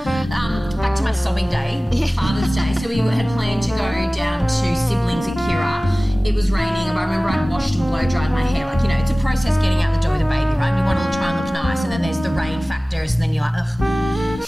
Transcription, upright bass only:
X:1
M:4/4
L:1/16
Q:"Swing 16ths" 1/4=83
K:F
V:1 name="Upright bass" clef=bass
F,,,4 C,,4 A,,,2 F,,,2 =B,,,3 z | B,,,4 C,,4 A,,,2 B,,,2 C,,2 G,,,2 | ^F,,,4 A,,,4 =F,,,2 G,,,2 F,,,3 z | E,,,4 ^F,,,4 ^G,,,2 B,,,2 E,,3 z |
_E,,4 C,,4 B,,,4 A,,,3 z |]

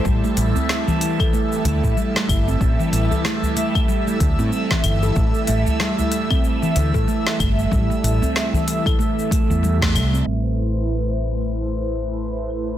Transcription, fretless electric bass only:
X:1
M:4/4
L:1/16
Q:"Swing 16ths" 1/4=94
K:Am
V:1 name="Fretless electric bass" clef=bass
A,,, z A,,, z6 z D,, A,, z2 G,,,2 | A,,, z A,,, z6 z D,, A,, z2 G,,,2 | A,,, z A,,, z6 z D,, A,, z2 G,,,2 | A,,, z A,,, z8 E,,3 C,,2 |
A,,,16 |]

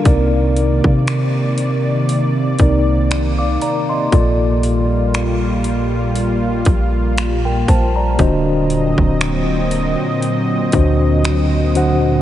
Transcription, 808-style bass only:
X:1
M:4/4
L:1/16
Q:"Swing 16ths" 1/4=59
K:Gm
V:1 name="808-style bass" clef=bass
C,,3 C,6- C, C,,4 z2 | B,,,8- B,,,2 B,,,4 B,,,2 | D,,,3 D,,,4 z3 D,,6 |]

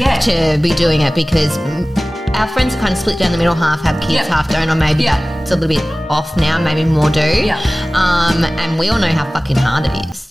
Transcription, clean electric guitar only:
X:1
M:4/4
L:1/16
Q:1/4=95
K:Cm
V:1 name="Clean electric guitar"
z4 c e4 c B2 G G3 | G8 z8 | z4 c e4 c B2 G G3 | E8 z4 g4 |]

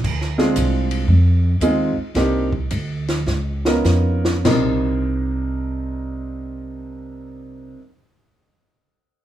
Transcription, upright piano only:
X:1
M:4/4
L:1/8
Q:"Swing" 1/4=99
K:Cm
V:1 name="Upright piano"
z [A,CDFA]3 z2 [A,CEFA] z | [B,CDEG] z4 [_C_DEFB]3 | [C,CDEB]8- | [C,CDEB]8 |]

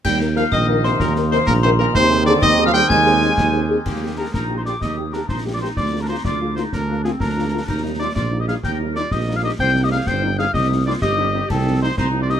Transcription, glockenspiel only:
X:1
M:6/8
L:1/16
Q:3/8=126
K:Eb
V:1 name="Glockenspiel"
g'4 f'2 e'4 c'2 | b4 c'2 b2 c'2 b2 | c'4 d'2 e'3 f' g'2 | a'8- a'2 z2 |
z12 | z12 | z12 | z12 |
z12 | z12 | z12 | z12 |
z12 |]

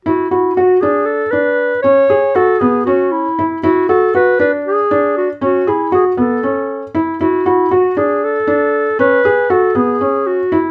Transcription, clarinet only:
X:1
M:7/8
L:1/16
Q:1/4=118
K:Bdor
V:1 name="Clarinet"
F2 E2 F2 G2 A2 B4 | c4 A2 G2 F2 E3 z | F2 A2 B2 B2 G4 F2 | F2 E2 G2 A6 z2 |
F2 E2 F2 G2 A6 | B4 A2 G4 F3 z |]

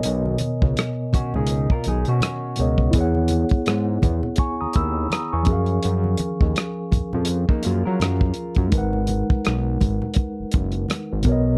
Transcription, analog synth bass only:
X:1
M:4/4
L:1/16
Q:"Swing 16ths" 1/4=83
K:G#dor
V:1 name="Analog synth bass" clef=bass
B,,,2 z C,, z2 C,, C,,2 z B,,, B,, z2 C,,2 | =E,,3 G,, G,,2 E,, z2 D,, D,,2 z E,, F,,2 | F,,2 z D,, z2 E,, E,,2 z F,, F, F,,2 z F,, | G,,,3 B,,, B,,,2 G,,, z2 F,,, F,,,2 z G,,, B,,,2 |]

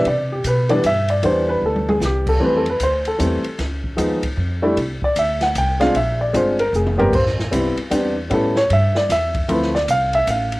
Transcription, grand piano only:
X:1
M:3/4
L:1/8
Q:"Swing" 1/4=153
K:C
V:1 name="Grand piano"
d G B d e d | c B A _A G =A | (3B A B c A3 | z6 |
z d e ^f g =f | e d c _B _A B | c z4 z | A ^c e d e2 |
B d f e f2 |]
V:2 name="Grand piano"
z3 [E,G,B,D] z2 | [E,G,B,D]4- [E,G,B,D] z | [E,G,A,C] z3 [E,G,A,C] z | z2 [F,_A,_C_E] z2 [G,=A,D=E] |
z4 z [_A,CDF] | z2 [_A,CDF] z2 [G,B,CG] | z2 [G,B,CE] z [G,B,CD] z | [G,B,^CE] z4 z |
[F,A,CE] z4 z |]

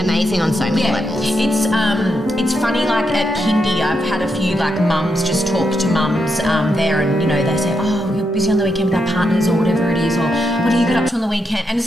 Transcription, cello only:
X:1
M:4/4
L:1/8
Q:1/4=108
K:Eblyd
V:1 name="Cello"
A, G,2 A,4 B, | C E2 D ^F3 z | G, F,2 G,2 A, B, A, | G,6 z2 |
B, A,2 B,4 C |]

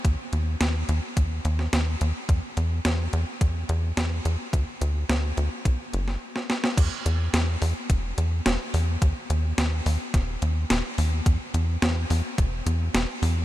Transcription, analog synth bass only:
X:1
M:4/4
L:1/8
Q:1/4=107
K:Bmix
V:1 name="Analog synth bass" clef=bass
D,, D,, D,, D,, D,, D,, D,, D,, | E,, E,, E,, E,, E,, E,, E,, E,, | =D,, D,, D,, D,, B,,, F,,, z2 | E,, E,, E,, E,, E,,, E,, E,,, E,, |
D,, D,, D,, D,, D,,, D,, D,,, D,, | E,, E,, E,, E,, E,,, E,, E,,, E,, |]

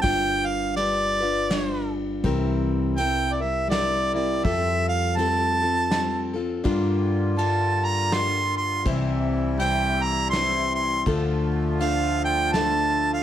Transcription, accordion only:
X:1
M:3/4
L:1/8
Q:"Swing" 1/4=82
K:Gdor
V:1 name="Accordion" clef=bass
z6 | z6 | z6 | [D,G,B,F]6 |
[C,E,E]6 | [D,F,A,F]6 |]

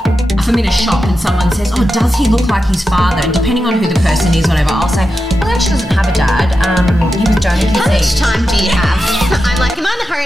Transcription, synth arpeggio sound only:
X:1
M:4/4
L:1/16
Q:"Swing 16ths" 1/4=123
K:C
V:1 name="Synth arpeggio sound"
A, B, G, z3 A, B, G, z3 A, B, G, z | z2 A, B, G, z3 A, B, E E z2 A, A | A, B, G, z3 A, B, G, z3 A, B, G, z | z2 A, B, G, z3 A, B, G, z3 A, B, |
G, z3 A, B, G, z3 A, B, G, z3 |]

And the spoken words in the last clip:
if I'm in a shop and someone says, "Oh, does he look like his father?" Depending on who the person is, whatever, I'll say, "Well, he actually doesn't have a dad. Um, he was donor conceived." How much time do you have? I'm like, am I in a hurry?